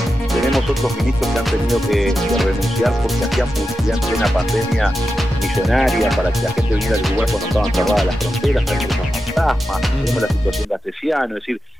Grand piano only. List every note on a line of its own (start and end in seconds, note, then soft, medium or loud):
0.30 0.52 A#3 medium
0.30 0.52 C#4 medium
0.30 0.52 F4 medium
0.30 0.52 G#4 medium
1.23 1.38 A#3 medium
1.23 1.38 C#4 medium
1.23 1.38 F4 medium
1.23 1.38 G#4 medium
2.16 2.38 A#3 loud
2.16 2.38 C#4 medium
2.16 2.38 F4 medium
2.16 2.38 G#4 loud
2.86 3.00 A#3 loud
2.86 3.00 C#4 medium
2.86 3.00 F4 medium
2.86 3.00 G#4 loud
4.02 4.24 A#3 medium
4.02 4.24 C#4 medium
4.02 4.24 F4 medium
4.02 4.24 G#4 medium
5.88 6.10 A#3 medium
5.88 6.10 C#4 medium
5.88 6.10 F4 medium
5.88 6.10 G#4 loud
7.74 7.96 A#3 medium
7.74 7.96 C#4 medium
7.74 7.96 F4 medium
7.74 7.96 G#4 medium
8.67 8.82 A#3 medium
8.67 8.82 C#4 medium
8.67 8.82 F4 medium
8.67 8.82 G#4 medium